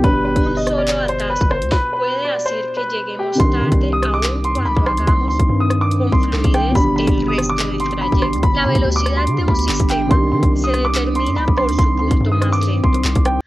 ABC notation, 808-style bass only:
X:1
M:4/4
L:1/16
Q:1/4=143
K:Cm
V:1 name="808-style bass" clef=bass
G,,,2 A,,, G,,,8- G,,,2 G,,,2 D,, | z16 | C,,2 E, C,,8 G,, C,, =B,,,2 E,, | C,,2 D,, C,, G,,6 C,,2 C,, C,,3 |
G,,,2 A,,, G,,,8- G,,,2 G,,,2 D,, | G,,,2 D, D,, D,,4 D, D,, D,,2 G,,, G,,,3 | C,,2 E, C,,8 G,, C,, =B,,,2 E,, | C,,2 D,, C,, G,,6 C,,2 C,, C,,3 |]